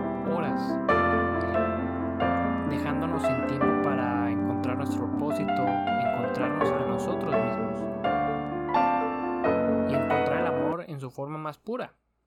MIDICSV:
0, 0, Header, 1, 2, 480
1, 0, Start_track
1, 0, Tempo, 662983
1, 641, Time_signature, 4, 2, 24, 8
1, 2094, Tempo, 748130
1, 4494, Tempo, 709220
1, 5934, Tempo, 673401
1, 7336, End_track
2, 0, Start_track
2, 0, Title_t, "Grand piano"
2, 0, Program_c, 0, 0
2, 0, Control_c, 0, 64, 127
2, 0, Note_on_c, 0, 28, 65
2, 0, Note_on_c, 0, 40, 61
2, 0, Note_on_c, 0, 55, 54
2, 0, Note_on_c, 0, 60, 53
2, 0, Note_on_c, 0, 64, 65
2, 0, Note_on_c, 0, 67, 71
2, 0, Note_on_c, 0, 72, 90
2, 0, Note_on_c, 0, 74, 88
2, 0, Note_on_c, 0, 76, 89
2, 22, Note_off_c, 0, 64, 0
2, 22, Note_on_c, 0, 64, 60
2, 111, Note_off_c, 0, 55, 0
2, 176, Note_on_c, 0, 55, 64
2, 268, Note_off_c, 0, 64, 0
2, 343, Note_off_c, 0, 60, 0
2, 343, Note_on_c, 0, 60, 64
2, 423, Note_off_c, 0, 55, 0
2, 498, Note_on_c, 0, 64, 65
2, 586, Note_off_c, 0, 60, 0
2, 613, Note_off_c, 0, 67, 0
2, 616, Note_off_c, 0, 40, 0
2, 639, Note_off_c, 0, 72, 0
2, 641, Note_off_c, 0, 74, 0
2, 641, Note_on_c, 0, 74, 105
2, 643, Note_on_c, 0, 29, 67
2, 649, Note_off_c, 0, 64, 0
2, 651, Note_on_c, 0, 41, 72
2, 651, Note_on_c, 0, 65, 88
2, 653, Note_on_c, 0, 69, 83
2, 655, Control_c, 0, 64, 0
2, 657, Note_off_c, 0, 28, 0
2, 660, Note_off_c, 0, 76, 0
2, 789, Control_c, 0, 64, 127
2, 809, Note_on_c, 0, 57, 64
2, 970, Note_on_c, 0, 64, 62
2, 1062, Note_off_c, 0, 57, 0
2, 1097, Note_off_c, 0, 65, 0
2, 1098, Note_off_c, 0, 69, 0
2, 1117, Note_on_c, 0, 76, 87
2, 1122, Note_off_c, 0, 74, 0
2, 1122, Note_on_c, 0, 57, 61
2, 1124, Note_on_c, 0, 69, 70
2, 1124, Note_on_c, 0, 72, 71
2, 1221, Note_off_c, 0, 64, 0
2, 1289, Note_on_c, 0, 60, 60
2, 1377, Note_off_c, 0, 57, 0
2, 1451, Note_on_c, 0, 64, 55
2, 1541, Note_off_c, 0, 60, 0
2, 1573, Note_off_c, 0, 29, 0
2, 1573, Note_off_c, 0, 69, 0
2, 1573, Note_off_c, 0, 72, 0
2, 1577, Note_off_c, 0, 41, 0
2, 1594, Note_on_c, 0, 77, 87
2, 1599, Note_off_c, 0, 76, 0
2, 1601, Note_on_c, 0, 72, 67
2, 1604, Note_on_c, 0, 74, 73
2, 1605, Note_on_c, 0, 41, 71
2, 1606, Note_off_c, 0, 64, 0
2, 1612, Control_c, 0, 64, 0
2, 1724, Control_c, 0, 64, 127
2, 1763, Note_on_c, 0, 56, 48
2, 1928, Note_on_c, 0, 62, 59
2, 2028, Note_off_c, 0, 56, 0
2, 2090, Note_on_c, 0, 60, 62
2, 2185, Note_off_c, 0, 62, 0
2, 2245, Note_on_c, 0, 68, 61
2, 2298, Note_off_c, 0, 72, 0
2, 2299, Note_off_c, 0, 74, 0
2, 2316, Note_on_c, 0, 76, 95
2, 2320, Note_off_c, 0, 77, 0
2, 2337, Note_off_c, 0, 60, 0
2, 2405, Note_on_c, 0, 62, 54
2, 2436, Note_on_c, 0, 72, 70
2, 2438, Note_off_c, 0, 76, 0
2, 2497, Note_off_c, 0, 68, 0
2, 2540, Note_off_c, 0, 41, 0
2, 2553, Note_on_c, 0, 74, 82
2, 2556, Note_on_c, 0, 31, 58
2, 2559, Note_on_c, 0, 67, 72
2, 2561, Note_off_c, 0, 72, 0
2, 2562, Note_on_c, 0, 43, 68
2, 2565, Note_off_c, 0, 62, 0
2, 2577, Control_c, 0, 64, 0
2, 2680, Control_c, 0, 64, 127
2, 2722, Note_on_c, 0, 55, 53
2, 2895, Note_on_c, 0, 62, 53
2, 2985, Note_off_c, 0, 55, 0
2, 3051, Note_on_c, 0, 55, 53
2, 3150, Note_off_c, 0, 62, 0
2, 3210, Note_on_c, 0, 60, 50
2, 3309, Note_off_c, 0, 55, 0
2, 3374, Note_on_c, 0, 62, 51
2, 3469, Note_off_c, 0, 60, 0
2, 3506, Note_off_c, 0, 31, 0
2, 3509, Note_off_c, 0, 43, 0
2, 3529, Note_on_c, 0, 43, 53
2, 3536, Note_off_c, 0, 62, 0
2, 3549, Control_c, 0, 64, 0
2, 3629, Note_off_c, 0, 67, 0
2, 3640, Note_on_c, 0, 76, 70
2, 3651, Note_off_c, 0, 74, 0
2, 3652, Control_c, 0, 64, 127
2, 3691, Note_on_c, 0, 55, 47
2, 3756, Note_on_c, 0, 77, 81
2, 3769, Note_off_c, 0, 76, 0
2, 3847, Note_on_c, 0, 62, 53
2, 3878, Note_on_c, 0, 79, 72
2, 3888, Note_off_c, 0, 77, 0
2, 3951, Note_off_c, 0, 55, 0
2, 4005, Note_on_c, 0, 77, 93
2, 4008, Note_off_c, 0, 79, 0
2, 4010, Note_on_c, 0, 55, 52
2, 4110, Note_off_c, 0, 62, 0
2, 4122, Note_on_c, 0, 76, 77
2, 4132, Note_off_c, 0, 77, 0
2, 4171, Note_on_c, 0, 59, 53
2, 4240, Note_on_c, 0, 72, 77
2, 4251, Note_off_c, 0, 76, 0
2, 4272, Note_off_c, 0, 55, 0
2, 4342, Note_on_c, 0, 62, 53
2, 4364, Note_on_c, 0, 74, 70
2, 4369, Note_off_c, 0, 72, 0
2, 4430, Note_off_c, 0, 59, 0
2, 4467, Note_off_c, 0, 43, 0
2, 4477, Note_on_c, 0, 28, 63
2, 4479, Note_on_c, 0, 73, 85
2, 4482, Note_on_c, 0, 69, 62
2, 4484, Note_on_c, 0, 40, 63
2, 4484, Note_on_c, 0, 67, 65
2, 4488, Note_off_c, 0, 74, 0
2, 4497, Note_off_c, 0, 62, 0
2, 4510, Control_c, 0, 64, 0
2, 4612, Control_c, 0, 64, 127
2, 4648, Note_on_c, 0, 55, 52
2, 4810, Note_on_c, 0, 64, 54
2, 4912, Note_off_c, 0, 55, 0
2, 4946, Note_off_c, 0, 69, 0
2, 4948, Note_off_c, 0, 67, 0
2, 4960, Note_off_c, 0, 73, 0
2, 4961, Note_on_c, 0, 76, 93
2, 4969, Note_on_c, 0, 55, 55
2, 4970, Note_on_c, 0, 73, 66
2, 4972, Note_on_c, 0, 69, 69
2, 5072, Note_off_c, 0, 64, 0
2, 5133, Note_on_c, 0, 57, 55
2, 5229, Note_off_c, 0, 55, 0
2, 5289, Note_on_c, 0, 64, 53
2, 5388, Note_off_c, 0, 57, 0
2, 5417, Note_off_c, 0, 28, 0
2, 5421, Note_off_c, 0, 40, 0
2, 5422, Note_off_c, 0, 73, 0
2, 5423, Note_off_c, 0, 69, 0
2, 5444, Note_off_c, 0, 76, 0
2, 5448, Note_on_c, 0, 77, 88
2, 5450, Note_off_c, 0, 64, 0
2, 5451, Note_on_c, 0, 72, 63
2, 5452, Note_on_c, 0, 74, 62
2, 5455, Note_on_c, 0, 38, 68
2, 5464, Control_c, 0, 64, 0
2, 5578, Control_c, 0, 64, 127
2, 5602, Note_on_c, 0, 57, 53
2, 5768, Note_on_c, 0, 65, 58
2, 5858, Note_off_c, 0, 72, 0
2, 5858, Note_off_c, 0, 74, 0
2, 5865, Note_off_c, 0, 57, 0
2, 5883, Note_off_c, 0, 77, 0
2, 5883, Note_on_c, 0, 83, 63
2, 5922, Note_on_c, 0, 81, 99
2, 5932, Note_on_c, 0, 60, 62
2, 5932, Note_on_c, 0, 74, 78
2, 5933, Note_off_c, 0, 83, 0
2, 5935, Note_on_c, 0, 77, 77
2, 6032, Note_off_c, 0, 65, 0
2, 6110, Note_on_c, 0, 69, 64
2, 6200, Note_off_c, 0, 60, 0
2, 6265, Note_on_c, 0, 65, 65
2, 6367, Note_off_c, 0, 69, 0
2, 6397, Note_off_c, 0, 74, 0
2, 6399, Note_off_c, 0, 38, 0
2, 6399, Note_off_c, 0, 77, 0
2, 6418, Note_on_c, 0, 75, 89
2, 6421, Note_off_c, 0, 81, 0
2, 6423, Note_on_c, 0, 30, 65
2, 6426, Note_off_c, 0, 65, 0
2, 6426, Note_on_c, 0, 71, 70
2, 6427, Note_on_c, 0, 69, 72
2, 6429, Note_on_c, 0, 42, 75
2, 6440, Control_c, 0, 64, 0
2, 6534, Control_c, 0, 64, 127
2, 6589, Note_on_c, 0, 57, 61
2, 6739, Note_on_c, 0, 63, 55
2, 6754, Note_off_c, 0, 69, 0
2, 6754, Note_off_c, 0, 71, 0
2, 6773, Note_on_c, 0, 76, 90
2, 6774, Note_off_c, 0, 75, 0
2, 6836, Note_off_c, 0, 57, 0
2, 6888, Note_on_c, 0, 78, 96
2, 6892, Note_on_c, 0, 57, 65
2, 6892, Note_on_c, 0, 75, 81
2, 6893, Note_off_c, 0, 76, 0
2, 6893, Note_on_c, 0, 71, 80
2, 6991, Note_off_c, 0, 63, 0
2, 7054, Note_on_c, 0, 59, 60
2, 7149, Note_off_c, 0, 57, 0
2, 7217, Note_on_c, 0, 63, 62
2, 7310, Note_off_c, 0, 59, 0
2, 7336, Note_off_c, 0, 30, 0
2, 7336, Note_off_c, 0, 42, 0
2, 7336, Note_off_c, 0, 63, 0
2, 7336, Note_off_c, 0, 71, 0
2, 7336, Note_off_c, 0, 75, 0
2, 7336, Note_off_c, 0, 78, 0
2, 7336, End_track
0, 0, End_of_file